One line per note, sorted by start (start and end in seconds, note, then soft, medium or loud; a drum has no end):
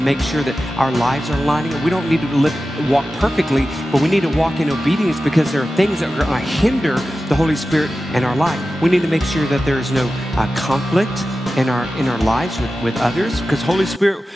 0.00 0.20 A1 medium
0.00 0.20 C3 medium
0.00 0.21 D#3 medium
0.00 0.19 G3 medium
0.00 1.83 A#3 medium
0.00 0.18 C4 medium
0.00 0.19 C4 medium
0.00 0.21 C4 medium
0.00 0.18 G4 medium
0.00 3.17 A#4 medium
0.00 0.58 F6 medium
0.19 0.44 A#1 loud
0.19 2.81 A#2 medium
0.19 2.08 A#2 medium
0.19 2.84 F3 loud
0.19 3.18 D4 medium
0.19 3.18 A4 medium
0.19 9.17 F5 medium
0.19 kick loud
0.19 crash medium
0.23 2.83 A#3 loud
0.58 0.81 A#1 medium
0.58 0.95 D3 medium
0.58 kick medium
0.94 1.19 A#1 medium
0.94 2.07 D3 medium
0.94 1.33 F6 medium
0.94 snare loud
0.94 crash medium
1.33 1.56 A#1 medium
1.33 2.08 G6 medium
1.33 kick loud
1.71 1.94 A#1 medium
1.71 2.46 D4 medium
1.71 crash medium
2.08 2.31 A#1 medium
2.08 2.82 D3 medium
2.46 2.70 F2 loud
2.46 3.25 D4 medium
2.46 3.21 G6 medium
2.46 snare loud
2.46 crash medium
2.83 3.07 A#1 medium
2.83 3.20 A#2 medium
2.83 3.21 D3 medium
2.83 3.22 F3 medium
2.83 3.22 A#3 medium
3.21 3.44 D#2 medium
3.21 5.81 D#3 medium
3.21 3.95 D#3 medium
3.21 5.84 A#3 loud
3.21 6.18 D#4 medium
3.21 5.82 D#4 medium
3.21 6.18 G4 medium
3.21 6.18 D#5 medium
3.21 3.96 D#6 medium
3.21 kick loud
3.21 crash medium
3.58 3.81 D#2 loud
3.58 4.33 G3 medium
3.58 kick medium
3.95 4.19 D#2 loud
3.95 5.08 D#3 medium
3.95 snare loud
3.95 crash medium
4.33 4.56 D#2 medium
4.33 6.58 G3 medium
4.33 kick loud
4.70 4.94 D#2 medium
4.70 5.08 D6 medium
4.70 crash medium
5.08 5.31 D#2 medium
5.08 5.82 D#3 medium
5.08 5.83 D#6 medium
5.46 5.69 D#3 loud
5.46 snare loud
5.46 crash medium
5.83 6.07 D#2 medium
5.83 6.21 D#3 medium
5.83 6.20 D#3 medium
5.83 6.22 A#3 medium
5.83 6.18 D#4 medium
5.83 6.59 F6 medium
6.20 6.44 D2 loud
6.20 8.81 G2 medium
6.20 6.95 D3 medium
6.20 8.82 D3 loud
6.20 8.82 G3 loud
6.20 12.17 C4 medium
6.20 9.18 A4 medium
6.20 13.97 A#4 medium
6.20 kick loud
6.20 crash medium
6.58 6.82 D2 medium
6.58 8.50 A#3 medium
6.58 kick medium
6.96 7.19 D2 loud
6.96 8.08 D3 medium
6.96 7.33 F6 medium
6.96 snare loud
6.96 crash medium
7.33 7.57 D2 medium
7.33 8.08 G6 medium
7.33 kick medium
7.70 7.94 D2 loud
7.70 8.46 C4 medium
7.70 crash medium
8.09 8.32 D2 medium
8.09 8.82 D3 medium
8.46 8.69 A2 loud
8.46 9.21 C4 medium
8.46 9.21 G6 medium
8.46 snare loud
8.46 crash medium
8.83 9.07 D2 loud
8.83 9.20 G2 medium
8.83 9.21 D3 medium
8.83 9.19 D3 medium
8.83 9.19 G3 medium
9.20 9.44 C2 loud
9.20 11.81 C3 medium
9.20 11.08 C3 medium
9.20 11.82 G3 loud
9.20 11.82 C4 loud
9.20 12.18 G4 medium
9.20 12.18 D#5 medium
9.20 9.96 D#6 loud
9.20 kick loud
9.20 crash medium
9.58 9.82 C2 loud
9.58 9.95 D#3 medium
9.58 kick loud
9.96 10.19 C2 loud
9.96 11.06 D#3 medium
9.96 snare loud
9.96 crash medium
10.33 10.57 C2 loud
10.33 13.83 A#3 medium
10.33 kick loud
10.70 10.95 C2 medium
10.70 11.45 C4 medium
10.70 11.09 D6 medium
10.70 crash medium
11.07 11.32 C2 loud
11.07 11.82 D#3 medium
11.07 11.83 D#6 medium
11.46 11.69 C3 loud
11.46 12.21 C4 medium
11.46 snare loud
11.46 crash medium
11.83 12.07 C2 medium
11.83 12.20 C3 medium
11.83 12.21 D#3 medium
11.83 12.19 G3 medium
11.83 12.19 C4 loud
11.83 12.58 F6 medium
12.02 snare soft
12.20 12.44 A#1 loud
12.20 13.97 A#2 medium
12.20 13.97 F3 loud
12.20 13.97 A#3 loud
12.20 13.97 D4 medium
12.20 13.97 A4 medium
12.20 13.97 F5 medium
12.20 kick loud
12.20 crash medium
12.58 12.82 A#1 loud
12.58 12.94 D3 medium
12.58 kick loud
12.95 13.19 A#1 loud
12.95 13.97 D3 medium
12.95 13.34 F6 medium
12.95 snare loud
12.95 crash medium
13.33 13.57 A#1 medium
13.33 13.97 G6 medium
13.33 kick loud
13.70 13.95 A#1 medium
13.70 13.97 D4 medium
13.70 crash medium